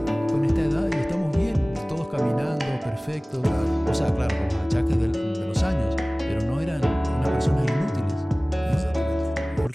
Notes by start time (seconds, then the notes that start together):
Already playing: D3 G3 A3 B3 E4
0.07 A2 D4, closed hi-hat
0.29 closed hi-hat
0.49 A1 G3, kick, closed hi-hat
0.71 closed hi-hat
0.91 D4, finger snap, closed hi-hat
1.12 closed hi-hat
1.33 A1 G3, kick, closed hi-hat
1.55 A1, kick, closed hi-hat
1.76 B3, closed hi-hat
1.97 closed hi-hat
2.17 D3 G3 A3 B3, closed hi-hat
2.21 E4
2.60 G5, finger snap, closed hi-hat
2.81 E5, closed hi-hat
3.03 closed hi-hat
3.13 closed hi-hat
3.24 closed hi-hat
3.34 closed hi-hat
3.43 D2 D3 F#3 A3 C#4 E4, kick, closed hi-hat, crash
3.48 E4
3.66 closed hi-hat
3.86 D3 F#3 A3 C#4, closed hi-hat
3.90 E4
4.08 D2, kick, closed hi-hat
4.29 D4, finger snap, closed hi-hat
4.50 E4, closed hi-hat
4.71 D2, kick, closed hi-hat
4.93 kick, closed hi-hat
5.14 F#3, closed hi-hat
5.35 closed hi-hat
5.56 C#2 F#3 C#4 E4, kick, closed hi-hat
5.98 B3, finger snap, closed hi-hat
6.19 C#4, closed hi-hat
6.40 closed hi-hat
6.82 D2 D3 F#3 A3 C#4 E4, kick, closed hi-hat
6.86 E4
7.05 closed hi-hat
7.24 D3 F#3 A3 C#4 F#4, closed hi-hat
7.47 D3, kick, closed hi-hat
7.67 E4, finger snap, closed hi-hat
7.88 F#2, closed hi-hat
8.10 closed hi-hat
8.31 D2, kick, closed hi-hat
8.52 F#3, closed hi-hat
8.73 D2, kick, closed hi-hat
8.94 F#3 C#4 E4, closed hi-hat
9.36 C#4, finger snap, closed hi-hat
9.57 D2 C#4 A4, kick, closed hi-hat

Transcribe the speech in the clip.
con esta edad y estamos bien, todos caminando, perfectos. O sea, claro, con los achaques de, los años, pero no eran unas personas inútiles. Exactamente. ¿Por